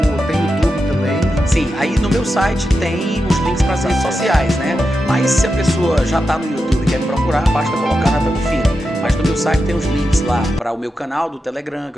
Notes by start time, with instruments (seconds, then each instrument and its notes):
Already playing: overdriven electric guitar G2 D3 G3, fm electric piano G3 B3 D4 E4 B4, ambient pad G3 D4 B4, grand piano E5
0.03 fretless electric bass D2, kick, closed hi-hat
0.18 grand piano D5, closed hi-hat
0.33 overdriven electric guitar G2 D3 G3, fretless electric bass G2, fm electric piano G3 B3 D4 B4, grand piano G5, closed hi-hat
0.48 grand piano E5, closed hi-hat
0.62 fm electric piano G3 B3 D4 B4, grand piano D5, kick, closed hi-hat
0.78 fretless electric bass G1, grand piano D5, closed hi-hat
0.93 fretless electric bass G2, high tom
1.07 fm electric piano G3 B3 D4 B4, grand piano E5
1.22 fretless electric bass F1, mid tom
1.37 grand piano D5, floor tom
1.51 fretless electric bass E1, overdriven electric guitar E2 B2 E3, fm electric piano G3 B3 E4 B4, ambient pad E4, kick, closed hi-hat
1.67 closed hi-hat
1.81 fm electric piano G3 B3 E4 B4, closed hi-hat
1.96 fretless electric bass G1, kick, closed hi-hat
2.11 snare
2.26 fm electric piano G3 B3 E4 B4, closed hi-hat
2.41 fretless electric bass E1, closed hi-hat
2.56 closed hi-hat
2.70 overdriven electric guitar E2 B2 E3, fretless electric bass E2, fm electric piano G3 B3 E4 B4, kick, closed hi-hat
2.86 closed hi-hat
3.00 fm electric piano G3 B3 E4 B4, closed hi-hat
3.15 fretless electric bass E1, closed hi-hat
3.30 fretless electric bass E1, grand piano B5, snare
3.45 fm electric piano G3 B3 E4 B4, grand piano A5, closed hi-hat
3.59 fretless electric bass C2, fm electric piano G3 C4 E4 C5, overdriven electric guitar G3 C4, ambient pad C5, grand piano G5, kick, open hi-hat
3.75 closed hi-hat
3.89 fretless electric bass C2, overdriven electric guitar C3 G3 C4, grand piano G5, closed hi-hat
4.05 closed hi-hat
4.19 fm electric piano G3 C4 E4 C5, grand piano E5, closed hi-hat
4.34 fretless electric bass D2, kick, closed hi-hat
4.49 overdriven electric guitar C3 G3 C4, snare
4.64 fm electric piano G3 C4 E4 C5, closed hi-hat
4.79 fretless electric bass C2, grand piano D5, closed hi-hat
4.94 closed hi-hat
5.08 overdriven electric guitar C3 G3 C4, fretless electric bass C3, fm electric piano G3 C4 E4 C5, closed hi-hat
5.23 grand piano C5, closed hi-hat
5.38 fm electric piano G3 C4 G4, grand piano E5, kick, closed hi-hat
5.53 fretless electric bass C2, closed hi-hat
5.68 fretless electric bass E2, snare
5.82 fm electric piano G3 C4 E4 C5, closed hi-hat
5.97 fretless electric bass A1, overdriven electric guitar A2 E3 A3, fm electric piano A3 C4 E4 B4, ambient pad A3 C4 A4, kick, open hi-hat
6.13 closed hi-hat
6.27 closed hi-hat
6.42 closed hi-hat
6.57 fm electric piano A3 C4 E4 B4, closed hi-hat
6.72 fretless electric bass A1, kick, closed hi-hat
6.86 overdriven electric guitar A2 E3 A3, snare
7.01 fm electric piano A3 C4 E4 C5, closed hi-hat
7.17 fretless electric bass B1, grand piano B5, closed hi-hat
7.31 closed hi-hat
7.45 overdriven electric guitar A2 E3 A3, fretless electric bass A2, fm electric piano A3 C4 E4 B4, grand piano A5, kick, closed hi-hat
7.61 closed hi-hat
7.66 grand piano C6
7.75 fm electric piano A3 C4 E4 B4, closed hi-hat
7.86 grand piano G5
7.91 fretless electric bass E2, closed hi-hat
8.05 fretless electric bass A1, grand piano A5, snare
8.20 fm electric piano A3 C4 E4 B4, closed hi-hat
8.35 fretless electric bass F1, overdriven electric guitar E3 A3, open hi-hat
8.46 grand piano E5
8.50 closed hi-hat
8.64 fretless electric bass E1, overdriven electric guitar E2 B2 E3, fm electric piano G3 D4 E4 B4, ambient pad G3 E4 D5, grand piano D5, kick, closed hi-hat
8.80 closed hi-hat
8.85 grand piano E5
8.94 fm electric piano G3 D4 E4 B4, closed hi-hat
9.05 grand piano D5
9.09 fretless electric bass G1, kick, closed hi-hat
9.24 grand piano A4, snare
9.39 fm electric piano G3 D4 E4 B4, closed hi-hat
9.54 fretless electric bass G1, kick, closed hi-hat
9.69 closed hi-hat
9.83 fretless electric bass A1, overdriven electric guitar E2 B2 E3, fm electric piano G3 D4 E4 A4, closed hi-hat
9.98 fretless electric bass G1, closed hi-hat
10.13 fm electric piano G3 D4 E4 B4, kick, closed hi-hat
10.28 fretless electric bass E2, closed hi-hat
10.43 fretless electric bass E1, snare